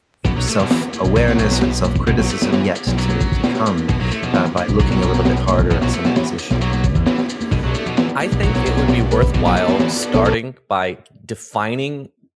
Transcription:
0.25 B1 B2, kick, ride, shaker
0.37 B1 F#3
0.48 A3, ride, shaker
0.59 B2, ride, low conga, shaker
0.71 E3, snare, ride, shaker
0.82 shaker
0.93 ride, high conga, shaker
1.04 B1, low conga, shaker
1.16 F#3, kick, ride, shaker
1.28 F#3, snare, shaker
1.39 B1, ride, shaker
1.50 snare, shaker
1.61 B2, snare, ride, shaker
1.73 shaker
1.84 ride, high conga, shaker
1.96 kick, shaker
2.07 B1 B2, kick, ride, shaker
2.18 B1 F#3, snare, shaker
2.30 A3, ride, shaker
2.41 B2, snare, low conga, shaker
2.52 E3, snare, ride, shaker
2.64 shaker
2.75 ride, shaker
2.86 B1, snare, low conga, shaker
2.98 F#3, ride, shaker
3.09 F#3, high conga, shaker
3.21 kick, ride, shaker
3.32 kick, shaker
3.43 B2, snare, ride, shaker
3.55 snare, shaker
3.66 ride, shaker
3.78 high conga, shaker
3.89 B1 B2, kick, ride, shaker
4.00 B1 F#3
4.12 A3, ride, shaker
4.22 B2, ride, low conga, shaker
4.34 E3, snare, ride, shaker
4.46 shaker
4.57 ride, high conga, shaker
4.68 B1, low conga, shaker
4.80 F#3, kick, ride, shaker
4.91 F#3, snare, shaker
5.02 B1, ride, shaker
5.14 snare, shaker
5.25 B2, snare, ride, shaker
5.37 shaker
5.48 ride, high conga, shaker
5.59 kick, shaker
5.71 B1 B2, kick, ride, shaker
5.82 B1 F#3, snare, shaker
5.93 A3, ride, shaker
6.05 B2, snare, low conga, shaker
6.16 E3, snare, ride, shaker
6.28 shaker
6.38 ride, shaker
6.50 B1, snare, low conga, shaker
6.61 F#3, ride, shaker
6.73 F#3, high conga, shaker
6.84 kick, ride, shaker
6.95 E2, kick, shaker
7.06 E3, snare, ride, shaker
7.18 snare, shaker
7.29 ride, shaker
7.41 high conga, shaker
7.51 B1 B2 B3 F#4 A4 D5, kick, ride, shaker
7.64 B1 F#3
7.75 A3, ride, muted conga, shaker
7.86 B2, ride, low conga, shaker
7.97 E3, snare, ride, shaker
8.09 shaker
8.19 ride, high conga, shaker
8.32 B1, muted conga, low conga, shaker
8.43 F#3, kick, ride, shaker
8.55 F#3, snare, shaker
8.66 B1, ride, shaker
8.77 snare, shaker
8.88 B2, snare, ride, shaker
9.00 shaker
9.11 B4, ride, high conga, shaker
9.22 kick, shaker
9.34 B1 B2, kick, ride, shaker
9.46 B1 F#3, snare, shaker
9.57 A3, ride, muted conga, shaker
9.68 B2, snare, low conga, shaker
9.79 E3, snare, ride, shaker
9.91 shaker
10.02 ride, shaker
10.14 B1 A4, snare, muted conga, low conga, shaker
10.25 F#3 A4, ride, shaker

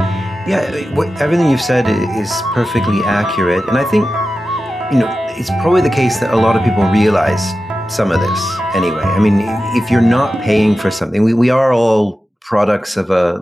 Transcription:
Already playing: E2 E3
0.00 A2 A5
0.46 E3, tabla te
0.57 tabla te
0.69 tabla ke
0.81 tabla te
0.92 tabla tin, tabla ge
0.96 E3
1.16 tabla na
1.27 tabla ke
1.35 G5 A5
1.40 tabla na
1.46 E2
1.50 A5
1.61 F#5
1.73 G5
1.84 A5, tabla na, tabla ge
1.96 A2 B5
2.06 G5
2.18 A5
2.30 B5, tabla na
2.43 E3 C#6
2.54 A5
2.65 B5
2.77 tabla tin, tabla ge
2.88 D6
2.93 E3
2.99 C#6, tabla na
3.11 E6, tabla ke
3.23 D6, tabla na
3.34 C#6
3.40 E2 C#6
3.46 B5
3.57 E6
3.66 D6, tabla na
3.79 C#6
3.89 A2 B5, tabla na
4.02 D6
4.13 C#6, tabla na
4.26 B5
4.35 E3 A5, tabla na
4.46 C#6
4.58 A5, tabla tin
4.70 F#5
4.81 E3, tabla na
4.94 E5
5.03 G5, tabla na
5.16 E5
5.31 E2
5.48 G5, tabla tin, tabla ge
5.69 F#5, tabla na
5.77 A2
5.82 tabla ke
5.92 G5, tabla te
6.04 tabla te
6.14 A5, tabla ke
6.23 E3, tabla te
6.36 G5, tabla na, tabla ge
6.58 F#5 G5, tabla ge
6.70 E3
6.81 G5, tabla na, tabla ge
7.03 A5, tabla te
7.19 E2
7.25 A5, tabla na, tabla ge
7.30 B5
7.36 A5
7.66 A2, tabla na
7.93 tabla na
8.12 E3 B5, tabla tin, tabla ge
8.26 C#6
8.37 D6, tabla na
8.49 E6
8.57 E3 B5, tabla na
8.72 C#6
8.81 D6, tabla na
8.94 E6
9.03 E2 C#6, tabla na, tabla ge
9.16 B5
9.25 A5
9.47 A2 G5, tabla na
9.58 B5
9.82 A5
9.90 G5, tabla tin, tabla ge
9.98 E3
10.03 F#5
10.12 A5, tabla na
10.25 G5
10.34 F#5, tabla te
10.44 E3 E5, tabla te
10.57 A5, tabla ke
10.68 tabla te
10.79 tabla na
10.89 E2

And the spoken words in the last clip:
Yeah, what, everything you've said is perfectly accurate, and I think you know it's probably the case that a lot of people realize some of this anyway. I mean, if you're not paying for something, we we are all products of a